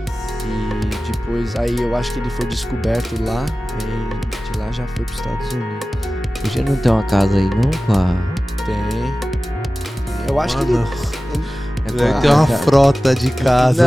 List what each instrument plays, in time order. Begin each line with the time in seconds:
Already playing: harp F#4 G#4
0.07 808-style bass D#1, pipe organ D#3 A#3 F#4, harp A#4, kick, closed hi-hat, crash
0.28 harp G#4, closed hi-hat
0.40 closed hi-hat
0.50 harp A#4
0.71 harp G#4, cross-stick
0.82 808-style bass D#2, kick
0.92 harp A#4, snare, clap, closed hi-hat
1.14 808-style bass D#1, kick, closed hi-hat
1.46 808-style bass A#2
1.56 808-style bass D#1, kick
1.68 closed hi-hat
1.77 harp A#4, closed hi-hat
1.99 harp G#4
2.10 closed hi-hat
2.20 harp A#4
2.41 harp G#4, cross-stick, closed hi-hat
2.52 808-style bass D#1, kick
2.63 harp F#4, closed hi-hat
2.74 808-style bass D#2
2.84 808-style bass A#1, kick
2.95 closed hi-hat
3.00 closed hi-hat
3.05 808-style bass D#2, harp F4, snare, clap, closed hi-hat
3.11 closed hi-hat
3.16 808-style bass D#1, kick, closed hi-hat
3.26 808-style bass D#1, harp F#4, open hi-hat
3.47 808-style bass D#1, harp A#4, kick, closed hi-hat
3.69 harp G#4, closed hi-hat
3.80 closed hi-hat
3.90 harp A#4
4.11 harp G#4, cross-stick
4.23 808-style bass D#1, kick
4.33 harp A#4, snare, clap, closed hi-hat
4.54 808-style bass D#1, kick, closed hi-hat
4.96 808-style bass D#1, kick
5.08 closed hi-hat
5.18 harp A#4, closed hi-hat
5.39 harp G#4
5.50 closed hi-hat
5.60 harp A#4
5.81 harp G#4, cross-stick, closed hi-hat
5.93 808-style bass D#2, kick
6.03 harp F#4, closed hi-hat
6.14 808-style bass A#1
6.24 808-style bass D#1, kick
6.35 snare, closed hi-hat
6.40 closed hi-hat
6.45 808-style bass A#2, harp F4, snare, clap, closed hi-hat
6.51 closed hi-hat
6.57 808-style bass D#1, kick, closed hi-hat
6.67 808-style bass D#1, harp F#4, cross-stick, open hi-hat
6.88 808-style bass A#1, pipe organ C#3 F4, harp A#4, kick, closed hi-hat
7.09 harp G#4, closed hi-hat
7.21 closed hi-hat
7.31 harp A#4
7.52 harp G#4, cross-stick
7.63 808-style bass A#2, kick
7.73 harp A#4, snare, clap, closed hi-hat
7.94 808-style bass A#1, kick, closed hi-hat
8.27 808-style bass F3
8.37 808-style bass A#1, kick
8.48 closed hi-hat
8.58 harp A#4, closed hi-hat
8.80 harp G#4
8.91 closed hi-hat
9.01 harp A#4
9.22 harp F#4, cross-stick, closed hi-hat
9.33 808-style bass A#1, kick
9.43 harp F4, closed hi-hat
9.55 808-style bass A#2
9.65 808-style bass F2, kick
9.76 closed hi-hat
9.81 closed hi-hat
9.86 808-style bass A#2, harp D#4, snare, clap, closed hi-hat
9.92 closed hi-hat
9.97 808-style bass A#1, kick, closed hi-hat
10.07 808-style bass A#1, harp F4, open hi-hat
10.28 808-style bass G#1, pipe organ B2 G#3 D#4, harp A#4, kick, closed hi-hat
10.50 harp G#4, closed hi-hat
10.61 closed hi-hat
10.71 harp A#4
10.92 harp G#4, cross-stick
11.03 808-style bass G#1, kick
11.13 harp A#4, snare, clap, closed hi-hat
11.35 808-style bass G#1, kick, closed hi-hat
11.77 808-style bass G#1, kick
11.89 closed hi-hat
11.99 harp A#4, closed hi-hat
12.20 harp G#4
12.31 closed hi-hat
12.41 harp A#4
12.62 harp G#4, cross-stick, closed hi-hat
12.74 808-style bass G#2, kick
12.84 harp F#4, snare, closed hi-hat
12.95 snare
13.05 snare
13.16 808-style bass D#2, snare, closed hi-hat
13.21 closed hi-hat
13.26 harp F4, snare, closed hi-hat
13.32 closed hi-hat
13.37 snare, closed hi-hat
13.47 808-style bass G#1, harp F#4, snare, open hi-hat
13.59 snare